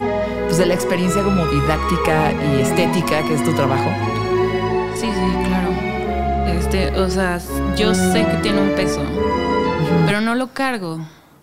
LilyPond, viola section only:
\new Staff \with { instrumentName = "Viola section" } { \clef bass \time 3/4 \key cis \dorian \tempo 4 = 178 <gis gis'>4 <gis gis'>2 | <gis gis'>2 <gis gis'>4 | <gis gis'>4 <gis gis'>2 | \key fis \minor <b eis'>2. |
<a fis'>2. | <g d'>2 <a ges'>4 | <gis gis'>2~ <gis gis'>8 r8 | r4 cis4 fis4 |
e4 d4. r8 | <d aes>8 f8 <d aes>8 f8 <d aes>8 f8 | }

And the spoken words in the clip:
pues de la experiencia como didáctica y estética que es tu trabajo. Sí, sí, claro. Este, o sea, yo sé que tiene un peso, pero no lo cargo.